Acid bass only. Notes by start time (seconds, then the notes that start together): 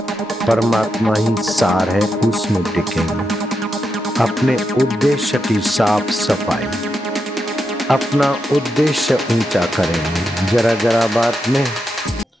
0.08 G#3
0.19 G#3
0.30 G#3
0.40 G#3
0.51 G#3
0.62 G#3
0.72 G#3
0.83 G#3
0.94 G#3
1.05 G#3
1.15 G#3
1.26 G#3
1.37 G#3
1.48 G#3
1.58 G#3
1.69 G#3
1.80 G#3
1.90 G#3
2.01 G#3
2.12 G#3
2.23 G#3
2.33 G#3
2.44 G#3
2.55 G#3
2.65 G#3
2.76 G#3
2.87 G#3
2.98 G#3
3.08 G#3
3.19 G#3
3.30 G#3
3.40 G#3
3.51 G#3
3.62 G#3
3.73 G#3
3.83 G#3
3.94 G#3
4.05 G#3
4.15 G#3
4.26 G#3
4.37 G#3
4.48 G#3
4.58 G#3
4.69 G#3
4.80 G#3
4.90 G#3
5.01 G#3
5.12 G#3
5.23 G#3
5.33 G#3
5.44 G#3
5.55 G#3
5.65 G#3
5.76 G#3
5.87 G#3
5.98 G#3
6.08 G#3
6.19 G#3
6.30 G#3
6.40 G#3
6.51 G#3
6.62 G#3
6.73 G#3
6.83 G#3
6.94 G#3
7.05 G#3
7.15 G#3
7.26 G#3
7.37 G#3
7.48 G#3
7.58 G#3
7.69 G#3
7.80 G#3
7.90 G#3
8.01 G#3
8.12 G#3
8.23 G#3
8.33 G#3
8.44 G#3
8.55 G#3
8.65 G#3
8.76 G#3
8.87 G#3
8.98 G#3
9.08 G#3
9.19 G#3
9.30 G#3
9.40 G#3
9.51 G#3
9.62 G#3
9.73 G#3
9.83 G#3
9.94 G#3
10.05 G#3
10.15 G#3
10.26 G#3
10.37 G#3
10.48 G#3
10.58 G#3
10.69 G#3
10.80 G#3
10.90 G#3
11.01 G#3
11.12 G#3
11.23 G#3
11.33 G#3
11.44 G#3
11.55 G#3
11.65 G#3
11.76 G#3
11.87 G#3
11.98 G#3
12.08 G#3
12.19 G#3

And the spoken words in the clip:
परमात्मा ही सार है, उसमें टिकेंगे। अपने उद्देश्य की साफ़ सफ़ाई, अपना उद्देश्य ऊँचा करेंगे। जरा जरा बात में